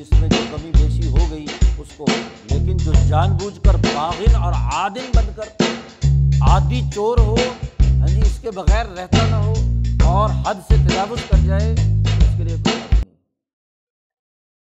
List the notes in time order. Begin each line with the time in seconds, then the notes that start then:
0.12 G1, kick, closed hi-hat
0.31 snare, closed hi-hat
0.57 muted fingered electric bass stroke, closed hi-hat
0.74 A#1, kick, closed hi-hat
1.02 closed hi-hat
1.16 kick, closed hi-hat
1.46 snare, closed hi-hat
1.61 kick, closed hi-hat
1.89 closed hi-hat
2.07 snare, closed hi-hat
2.36 closed hi-hat
2.49 D#1, closed hi-hat
2.79 closed hi-hat
2.94 F#1, kick, closed hi-hat
3.22 closed hi-hat
3.39 closed hi-hat
3.64 G#1, kick, closed hi-hat
3.84 snare, closed hi-hat
4.09 muted fingered electric bass stroke, snare, closed hi-hat
4.27 A#1, kick, closed hi-hat
4.53 closed hi-hat
4.71 closed hi-hat
4.98 snare, closed hi-hat
5.13 kick, closed hi-hat
5.42 closed hi-hat
5.59 snare, closed hi-hat
5.89 closed hi-hat
6.02 C#2, closed hi-hat
6.32 closed hi-hat
6.47 kick, closed hi-hat
6.74 closed hi-hat
6.92 closed hi-hat
7.18 A#1, kick, closed hi-hat
7.36 snare, closed hi-hat
7.63 muted fingered electric bass stroke, closed hi-hat
7.80 C2, kick, closed hi-hat
8.07 closed hi-hat
8.22 kick, closed hi-hat
8.52 closed hi-hat
8.67 kick, closed hi-hat
8.96 closed hi-hat
9.12 G1, snare, closed hi-hat
9.42 closed hi-hat
9.55 A#1, closed hi-hat
9.84 closed hi-hat
10.00 C2, kick, closed hi-hat
10.27 closed hi-hat
10.45 closed hi-hat
10.70 C#2, kick, closed hi-hat
10.89 snare, closed hi-hat
11.15 muted fingered electric bass stroke, snare, closed hi-hat
11.33 D#2, kick, closed hi-hat
11.59 closed hi-hat
11.77 G#1, closed hi-hat
12.04 snare, closed hi-hat
12.20 kick, closed hi-hat
12.49 closed hi-hat
12.65 snare, closed hi-hat
12.92 muted fingered electric bass stroke, kick, closed hi-hat